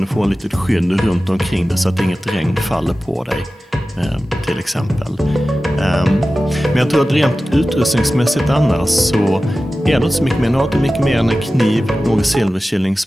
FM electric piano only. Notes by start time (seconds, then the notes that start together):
5.19 F#3 A3 D4 A4
5.64 F#3 A3 D4 A4
6.06 F#3 A3 D4 A4
6.35 F#3 A3 D4 A4
6.81 F#3 A3 D4 A4
7.23 F#3 A3 D4 A4
7.52 E3 B3 D4 A4
7.97 E3 B3 D4 A4
8.39 E3 B3 D4 A4
8.69 E3 B3 D4 A4
9.14 E3 B3 D4 A4
9.56 E3 B3 D4 A4
9.85 E3 A3 C#4 F#4
10.30 E3 A3 C#4 F#4
10.72 E3 A3 C#4 F#4
11.02 E3 A3 C#4 F#4
11.47 E3 A3 C#4 F#4
11.89 E3 A3 C#4 G#4